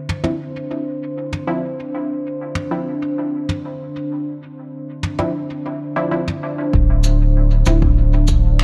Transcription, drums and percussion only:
0.09 mid tom medium
0.24 mid tom medium
1.33 mid tom soft
2.55 mid tom medium
3.49 mid tom medium
5.03 mid tom medium
5.19 mid tom soft
6.28 mid tom medium
6.73 kick loud
7.04 shaker medium
7.66 mid tom medium
7.66 shaker medium
7.82 kick loud
8.28 kick loud
8.28 shaker medium
8.59 finger snap medium

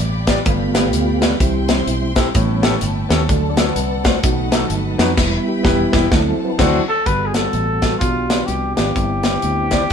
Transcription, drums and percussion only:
0.27 kick medium
0.27 snare loud
0.27 closed hi-hat medium
0.46 kick loud
0.46 closed hi-hat medium
0.75 snare loud
0.75 closed hi-hat medium
0.93 closed hi-hat medium
1.22 snare loud
1.22 closed hi-hat medium
1.40 kick medium
1.40 closed hi-hat medium
1.69 snare loud
1.69 closed hi-hat medium
1.87 closed hi-hat medium
2.16 kick medium
2.16 snare loud
2.16 closed hi-hat medium
2.35 kick loud
2.35 closed hi-hat medium
2.63 snare loud
2.63 closed hi-hat medium
2.81 closed hi-hat medium
3.10 snare loud
3.10 closed hi-hat medium
3.29 kick loud
3.29 closed hi-hat medium
3.57 snare loud
3.57 closed hi-hat medium
3.76 closed hi-hat medium
4.05 kick medium
4.05 snare loud
4.05 closed hi-hat medium
4.23 kick loud
4.23 closed hi-hat medium
4.52 snare loud
4.52 closed hi-hat medium
4.70 closed hi-hat medium
4.99 snare loud
4.99 closed hi-hat medium
5.17 kick loud
5.17 snare medium
5.17 crash medium
5.65 kick loud
5.65 snare loud
5.93 kick loud
5.93 snare loud
6.12 kick loud
6.12 snare loud
6.59 kick loud
6.59 snare loud
6.59 crash medium
7.06 kick medium
7.06 closed hi-hat medium
7.34 snare medium
7.34 closed hi-hat medium
7.53 closed hi-hat medium
7.82 kick medium
7.82 snare medium
7.82 closed hi-hat medium
8.01 kick medium
8.01 closed hi-hat medium
8.30 snare loud
8.30 closed hi-hat medium
8.48 closed hi-hat medium
8.77 snare loud
8.77 closed hi-hat medium
8.96 kick medium
8.96 closed hi-hat medium
9.23 snare medium
9.23 closed hi-hat medium
9.42 closed hi-hat medium
9.71 kick medium
9.71 snare medium
9.71 closed hi-hat medium

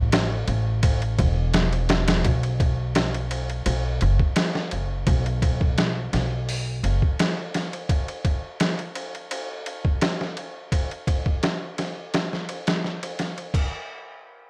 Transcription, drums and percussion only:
0.12 snare loud
0.12 ride medium
0.48 ride medium
0.83 kick loud
0.83 ride medium
1.02 ride soft
1.19 kick medium
1.19 ride medium
1.54 snare loud
1.54 ride medium
1.73 ride soft
1.89 snare loud
1.89 ride medium
2.08 snare loud
2.08 ride medium
2.25 kick loud
2.25 ride medium
2.43 ride soft
2.60 kick loud
2.60 ride medium
2.95 snare loud
2.95 ride medium
3.14 ride soft
3.31 ride medium
3.50 ride soft
3.66 ride medium
4.01 ride medium
4.19 kick medium
4.36 snare loud
4.36 ride medium
4.55 snare soft
4.71 ride medium
5.07 kick loud
5.07 ride medium
5.26 ride soft
5.42 kick loud
5.42 ride medium
5.61 kick medium
5.78 snare loud
5.78 ride medium
6.13 snare soft
6.13 ride medium
6.49 open hi-hat medium
6.84 ride medium
7.02 kick medium
7.19 snare loud
7.19 ride medium
7.54 snare soft
7.54 ride medium
7.73 ride soft
7.89 kick loud
7.89 ride medium
8.08 ride soft
8.25 kick medium
8.25 ride medium
8.60 snare loud
8.60 ride medium
8.79 ride soft
8.95 ride medium
9.15 ride soft
9.31 ride medium
9.66 ride medium
9.85 kick medium
10.01 snare loud
10.01 ride medium
10.21 snare soft
10.37 ride medium
10.72 kick loud
10.72 ride medium
10.91 ride soft
11.07 kick medium
11.07 ride medium
11.26 kick medium
11.43 snare medium
11.43 ride medium
11.78 snare soft
11.78 ride medium
12.14 snare medium
12.14 ride medium
12.33 snare soft
12.49 ride soft
12.67 snare loud
12.67 ride medium
12.84 snare soft
13.03 ride medium
13.19 snare soft
13.19 ride medium
13.38 ride soft
13.54 kick medium
13.54 crash medium

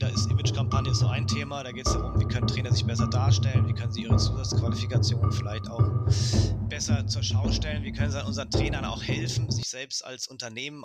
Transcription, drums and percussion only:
0.03 taiko high soft
0.15 taiko low-mid medium
0.15 taiko mid medium
0.15 taiko high soft
0.15 high woodblock soft
0.29 taiko low-mid medium
0.29 taiko mid medium
0.43 taiko low-mid medium
0.43 taiko mid medium
0.60 taiko high soft
0.71 taiko low-mid medium
0.71 taiko mid medium
0.71 taiko high soft
0.71 high woodblock medium
0.87 taiko low-mid medium
0.87 taiko mid medium
1.00 taiko low-mid loud
1.00 taiko mid medium
1.17 taiko high soft
1.29 taiko high medium
1.29 high woodblock soft
1.73 taiko high medium
1.86 taiko loud
1.86 taiko high medium
1.86 high woodblock medium
2.15 taiko low-mid medium
2.15 taiko mid medium
2.15 taiko high soft
2.30 taiko high soft
2.42 taiko low-mid medium
2.42 taiko mid medium
2.42 taiko high medium
2.42 high woodblock soft
2.70 taiko low-mid loud
2.70 taiko mid medium
2.85 taiko high medium
2.99 taiko low-mid medium
2.99 taiko mid medium
2.99 taiko high medium
2.99 high woodblock soft
3.13 taiko low-mid medium
3.13 taiko mid medium
3.27 taiko low-mid medium
3.27 taiko mid medium
3.42 taiko high soft
3.54 taiko low-mid loud
3.54 taiko mid medium
3.54 taiko high medium
3.54 high woodblock soft
3.98 taiko high medium
4.10 taiko medium
4.10 taiko low-mid loud
4.10 taiko mid medium
4.10 taiko high medium
4.10 high woodblock soft
4.52 taiko low-mid loud
4.52 taiko mid loud
4.52 taiko high soft
4.67 taiko high medium
4.67 high woodblock soft
4.95 taiko low-mid loud
4.95 taiko mid loud
5.09 taiko high medium
5.22 taiko low-mid medium
5.22 taiko mid medium
5.22 taiko high medium
5.22 high woodblock soft
5.52 high woodblock soft
5.65 taiko high soft
5.79 taiko low-mid loud
5.79 taiko mid medium
5.79 taiko high medium
5.79 high woodblock soft
6.06 taiko low-mid loud
6.06 taiko mid medium
6.20 taiko high soft
6.34 taiko medium
6.34 taiko low-mid medium
6.34 taiko high medium
6.62 taiko high medium
6.75 taiko high medium
6.89 taiko low-mid medium
6.89 taiko high medium
7.17 taiko low-mid medium
7.31 taiko low-mid medium
7.31 taiko high medium
7.44 taiko medium
7.44 taiko low-mid medium
7.44 taiko high medium
7.73 taiko high soft
7.87 taiko high soft
7.99 taiko low-mid medium
7.99 taiko high medium
8.28 taiko high medium
8.54 taiko loud
8.54 taiko mid medium
8.54 taiko high medium
8.82 taiko high medium
8.97 taiko high soft
9.09 taiko mid loud
9.09 taiko high medium
9.36 taiko mid medium
9.50 taiko mid medium
9.50 taiko high medium

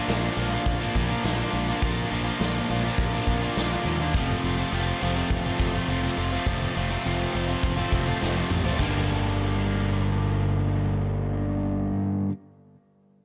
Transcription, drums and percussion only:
0.08 snare loud
0.08 open hi-hat soft
0.66 kick loud
0.66 open hi-hat medium
0.95 kick medium
1.24 snare loud
1.24 open hi-hat soft
1.82 kick loud
1.82 open hi-hat soft
2.40 snare medium
2.40 open hi-hat soft
2.98 kick loud
2.98 open hi-hat soft
3.27 kick medium
3.56 snare medium
3.56 open hi-hat soft
4.14 kick loud
4.14 open hi-hat soft
4.73 open hi-hat soft
5.30 kick loud
5.30 open hi-hat soft
5.60 kick medium
5.89 open hi-hat soft
6.46 kick loud
6.46 open hi-hat medium
7.05 open hi-hat soft
7.63 kick loud
7.63 open hi-hat soft
7.92 kick medium
8.23 snare soft
8.50 mid tom medium
8.65 floor tom medium
8.79 kick medium
8.79 snare medium
8.79 china medium

